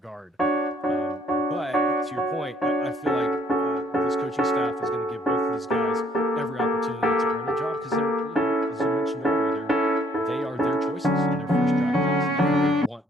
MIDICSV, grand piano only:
0, 0, Header, 1, 2, 480
1, 0, Start_track
1, 0, Key_signature, 2, "major"
1, 0, Tempo, 886263
1, 211, Time_signature, 6, 3, 24, 8
1, 4530, Tempo, 894188
1, 6943, End_track
2, 0, Start_track
2, 0, Title_t, "Grand piano"
2, 0, Program_c, 0, 0
2, 213, Note_on_c, 0, 62, 51
2, 213, Note_on_c, 0, 66, 43
2, 216, Note_on_c, 0, 73, 57
2, 353, Note_off_c, 0, 66, 0
2, 354, Note_off_c, 0, 62, 0
2, 355, Note_off_c, 0, 73, 0
2, 452, Note_on_c, 0, 62, 42
2, 453, Note_on_c, 0, 66, 38
2, 455, Note_on_c, 0, 73, 46
2, 593, Note_off_c, 0, 62, 0
2, 594, Note_off_c, 0, 66, 0
2, 595, Note_off_c, 0, 73, 0
2, 694, Note_on_c, 0, 62, 46
2, 695, Note_on_c, 0, 66, 38
2, 698, Note_on_c, 0, 73, 47
2, 834, Note_off_c, 0, 62, 0
2, 835, Note_off_c, 0, 66, 0
2, 836, Note_off_c, 0, 73, 0
2, 939, Note_on_c, 0, 62, 61
2, 941, Note_on_c, 0, 66, 53
2, 943, Note_on_c, 0, 73, 59
2, 1077, Note_off_c, 0, 62, 0
2, 1077, Note_off_c, 0, 66, 0
2, 1079, Note_off_c, 0, 73, 0
2, 1175, Note_on_c, 0, 66, 40
2, 1178, Note_on_c, 0, 73, 43
2, 1315, Note_off_c, 0, 66, 0
2, 1316, Note_off_c, 0, 73, 0
2, 1416, Note_on_c, 0, 62, 45
2, 1417, Note_on_c, 0, 66, 38
2, 1419, Note_on_c, 0, 73, 51
2, 1556, Note_off_c, 0, 62, 0
2, 1556, Note_off_c, 0, 66, 0
2, 1557, Note_off_c, 0, 73, 0
2, 1657, Note_on_c, 0, 61, 54
2, 1658, Note_on_c, 0, 66, 47
2, 1661, Note_on_c, 0, 69, 60
2, 1796, Note_off_c, 0, 61, 0
2, 1797, Note_off_c, 0, 66, 0
2, 1798, Note_off_c, 0, 69, 0
2, 1893, Note_on_c, 0, 61, 44
2, 1894, Note_on_c, 0, 66, 38
2, 1898, Note_on_c, 0, 69, 48
2, 2034, Note_off_c, 0, 61, 0
2, 2035, Note_off_c, 0, 66, 0
2, 2037, Note_off_c, 0, 69, 0
2, 2133, Note_on_c, 0, 61, 42
2, 2135, Note_on_c, 0, 66, 41
2, 2136, Note_on_c, 0, 69, 51
2, 2274, Note_off_c, 0, 61, 0
2, 2275, Note_off_c, 0, 66, 0
2, 2275, Note_off_c, 0, 69, 0
2, 2376, Note_on_c, 0, 61, 62
2, 2376, Note_on_c, 0, 66, 56
2, 2377, Note_on_c, 0, 69, 65
2, 2514, Note_off_c, 0, 61, 0
2, 2515, Note_off_c, 0, 66, 0
2, 2515, Note_off_c, 0, 69, 0
2, 2611, Note_on_c, 0, 66, 41
2, 2614, Note_on_c, 0, 69, 43
2, 2752, Note_off_c, 0, 66, 0
2, 2753, Note_off_c, 0, 69, 0
2, 2848, Note_on_c, 0, 61, 47
2, 2851, Note_on_c, 0, 66, 45
2, 2853, Note_on_c, 0, 69, 52
2, 2990, Note_off_c, 0, 61, 0
2, 2991, Note_off_c, 0, 66, 0
2, 2992, Note_off_c, 0, 69, 0
2, 3089, Note_on_c, 0, 58, 56
2, 3091, Note_on_c, 0, 67, 51
2, 3094, Note_on_c, 0, 69, 64
2, 3231, Note_off_c, 0, 58, 0
2, 3231, Note_off_c, 0, 67, 0
2, 3233, Note_off_c, 0, 69, 0
2, 3329, Note_on_c, 0, 58, 46
2, 3330, Note_on_c, 0, 67, 39
2, 3332, Note_on_c, 0, 69, 53
2, 3470, Note_off_c, 0, 58, 0
2, 3471, Note_off_c, 0, 67, 0
2, 3472, Note_off_c, 0, 69, 0
2, 3570, Note_on_c, 0, 58, 53
2, 3572, Note_on_c, 0, 67, 43
2, 3573, Note_on_c, 0, 69, 55
2, 3710, Note_off_c, 0, 58, 0
2, 3711, Note_off_c, 0, 67, 0
2, 3712, Note_off_c, 0, 69, 0
2, 3806, Note_on_c, 0, 58, 62
2, 3806, Note_on_c, 0, 67, 61
2, 3808, Note_on_c, 0, 69, 72
2, 3947, Note_off_c, 0, 58, 0
2, 3948, Note_off_c, 0, 67, 0
2, 3949, Note_off_c, 0, 69, 0
2, 4048, Note_on_c, 0, 67, 44
2, 4050, Note_on_c, 0, 69, 50
2, 4188, Note_off_c, 0, 67, 0
2, 4189, Note_off_c, 0, 69, 0
2, 4287, Note_on_c, 0, 58, 49
2, 4289, Note_on_c, 0, 69, 49
2, 4291, Note_on_c, 0, 67, 46
2, 4428, Note_off_c, 0, 58, 0
2, 4429, Note_off_c, 0, 69, 0
2, 4430, Note_off_c, 0, 67, 0
2, 4525, Note_on_c, 0, 61, 55
2, 4528, Note_on_c, 0, 64, 53
2, 4528, Note_on_c, 0, 69, 63
2, 4666, Note_off_c, 0, 61, 0
2, 4667, Note_off_c, 0, 64, 0
2, 4667, Note_off_c, 0, 69, 0
2, 4762, Note_on_c, 0, 61, 43
2, 4765, Note_on_c, 0, 64, 42
2, 4766, Note_on_c, 0, 69, 55
2, 4904, Note_off_c, 0, 61, 0
2, 4905, Note_off_c, 0, 64, 0
2, 4906, Note_off_c, 0, 69, 0
2, 5004, Note_on_c, 0, 61, 53
2, 5006, Note_on_c, 0, 64, 47
2, 5007, Note_on_c, 0, 69, 57
2, 5144, Note_off_c, 0, 61, 0
2, 5146, Note_off_c, 0, 64, 0
2, 5146, Note_off_c, 0, 69, 0
2, 5243, Note_on_c, 0, 61, 71
2, 5244, Note_on_c, 0, 64, 64
2, 5246, Note_on_c, 0, 69, 76
2, 5385, Note_off_c, 0, 61, 0
2, 5385, Note_off_c, 0, 64, 0
2, 5386, Note_off_c, 0, 69, 0
2, 5484, Note_on_c, 0, 64, 44
2, 5486, Note_on_c, 0, 69, 47
2, 5626, Note_off_c, 0, 64, 0
2, 5626, Note_off_c, 0, 69, 0
2, 5724, Note_on_c, 0, 61, 50
2, 5727, Note_on_c, 0, 64, 48
2, 5727, Note_on_c, 0, 69, 58
2, 5867, Note_off_c, 0, 61, 0
2, 5868, Note_off_c, 0, 64, 0
2, 5868, Note_off_c, 0, 69, 0
2, 5969, Note_on_c, 0, 50, 51
2, 5969, Note_on_c, 0, 54, 47
2, 5971, Note_on_c, 0, 61, 61
2, 6110, Note_off_c, 0, 50, 0
2, 6110, Note_off_c, 0, 54, 0
2, 6111, Note_off_c, 0, 61, 0
2, 6209, Note_on_c, 0, 50, 44
2, 6211, Note_on_c, 0, 54, 40
2, 6213, Note_on_c, 0, 61, 49
2, 6350, Note_off_c, 0, 50, 0
2, 6351, Note_off_c, 0, 54, 0
2, 6352, Note_off_c, 0, 61, 0
2, 6451, Note_on_c, 0, 50, 46
2, 6452, Note_on_c, 0, 54, 44
2, 6455, Note_on_c, 0, 61, 50
2, 6590, Note_off_c, 0, 50, 0
2, 6591, Note_off_c, 0, 54, 0
2, 6592, Note_off_c, 0, 61, 0
2, 6689, Note_on_c, 0, 50, 59
2, 6691, Note_on_c, 0, 54, 55
2, 6692, Note_on_c, 0, 61, 69
2, 6828, Note_off_c, 0, 50, 0
2, 6829, Note_off_c, 0, 54, 0
2, 6829, Note_off_c, 0, 61, 0
2, 6943, End_track
0, 0, End_of_file